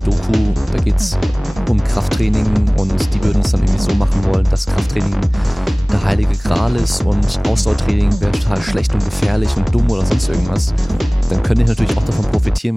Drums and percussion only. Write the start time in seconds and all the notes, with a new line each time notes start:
0.01 closed hi-hat
0.11 open hi-hat
0.17 closed hi-hat
0.23 closed hi-hat
0.34 kick, snare, closed hi-hat
0.45 closed hi-hat, mid tom
0.56 open hi-hat
0.67 closed hi-hat
0.78 kick, closed hi-hat
0.90 closed hi-hat
1.00 mid tom, open hi-hat
1.12 closed hi-hat
1.23 kick, snare, closed hi-hat
1.34 closed hi-hat
1.45 open hi-hat
1.56 closed hi-hat, mid tom
1.67 kick, closed hi-hat
1.78 closed hi-hat
1.89 open hi-hat
1.95 closed hi-hat
2.00 closed hi-hat
2.11 kick, snare, closed hi-hat, mid tom
2.23 closed hi-hat
2.33 open hi-hat
2.45 closed hi-hat
2.56 kick, closed hi-hat
2.67 closed hi-hat, mid tom
2.78 open hi-hat
2.89 closed hi-hat
3.00 kick, snare, closed hi-hat
3.12 snare, closed hi-hat
3.23 kick, mid tom, open hi-hat
3.34 closed hi-hat
3.45 kick, closed hi-hat
3.56 closed hi-hat
3.67 open hi-hat
3.73 closed hi-hat
3.78 closed hi-hat, mid tom
3.89 kick, snare, closed hi-hat
4.01 closed hi-hat
4.12 open hi-hat
4.23 closed hi-hat
4.34 kick, closed hi-hat
4.45 closed hi-hat
4.56 open hi-hat
4.67 closed hi-hat
4.78 kick, snare, closed hi-hat, mid tom
4.90 closed hi-hat
5.00 open hi-hat
5.12 closed hi-hat
5.22 kick, closed hi-hat
5.34 closed hi-hat, mid tom
5.45 open hi-hat
5.50 closed hi-hat
5.56 closed hi-hat
5.67 kick, snare, closed hi-hat
5.78 closed hi-hat
5.89 mid tom, open hi-hat
6.01 closed hi-hat
6.11 kick, closed hi-hat
6.23 closed hi-hat
6.34 open hi-hat
6.45 closed hi-hat, mid tom
6.56 kick, snare, closed hi-hat
6.67 snare, closed hi-hat
6.78 kick, open hi-hat
6.89 closed hi-hat
7.00 kick, closed hi-hat, mid tom
7.12 closed hi-hat
7.22 open hi-hat
7.28 closed hi-hat
7.34 closed hi-hat
7.45 kick, snare, closed hi-hat
7.56 closed hi-hat, mid tom
7.67 open hi-hat
7.78 closed hi-hat
7.89 kick, closed hi-hat
8.00 closed hi-hat
8.11 mid tom, open hi-hat
8.23 closed hi-hat
8.34 kick, snare, closed hi-hat
8.45 closed hi-hat
8.56 open hi-hat
8.67 closed hi-hat, mid tom
8.78 kick, closed hi-hat
8.89 closed hi-hat
9.00 open hi-hat
9.06 closed hi-hat
9.12 closed hi-hat
9.22 kick, snare, closed hi-hat, mid tom
9.34 closed hi-hat
9.45 open hi-hat
9.56 closed hi-hat
9.67 kick, closed hi-hat
9.78 closed hi-hat, mid tom
9.89 open hi-hat
10.01 closed hi-hat
10.11 kick, snare, closed hi-hat
10.23 snare, closed hi-hat
10.34 kick, mid tom, open hi-hat
10.45 closed hi-hat
10.56 kick, closed hi-hat
10.67 closed hi-hat
10.78 open hi-hat
10.84 closed hi-hat
10.89 closed hi-hat, mid tom
11.00 kick, snare, closed hi-hat
11.12 closed hi-hat
11.22 open hi-hat
11.34 closed hi-hat
11.45 kick, closed hi-hat
11.56 closed hi-hat
11.67 open hi-hat
11.78 closed hi-hat
11.89 kick, snare, closed hi-hat, mid tom
12.01 closed hi-hat
12.11 open hi-hat
12.23 closed hi-hat
12.34 kick, closed hi-hat
12.45 closed hi-hat, mid tom
12.56 open hi-hat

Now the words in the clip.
Doku, da geht's äh, um Krafttraining und die würden es dann irgendwie so machen wollen, dass Krafttraining der heilige Gral ist und Ausdauertraining wäre total schlecht und gefährlich und dumm oder sonst irgendwas, dann könnte ich natürlich auch davon profitieren,